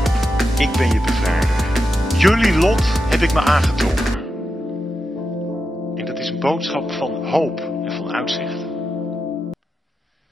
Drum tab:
RD |x-x-x-x-x-x-x-x-|x-x-x-x-x-x-x-x-|x-x-x-x-x-x-x-x-|----------------|
HH |x-x-x-x-x-x-x-x-|x-x-x-x-x-x-x-x-|x-x-x-x-x-x-x-x-|----------------|
SD |-o--o---o---ooo-|----o-------oo--|-o--o---o---oooo|----------------|
BD |o-o-------o-----|o-o-------o-----|o-o-------o--o--|----------------|

RD |----------------|----------------|----------------|
HH |----------------|----------------|----------------|
SD |----------------|----------------|----------------|
BD |----------------|----------------|----------------|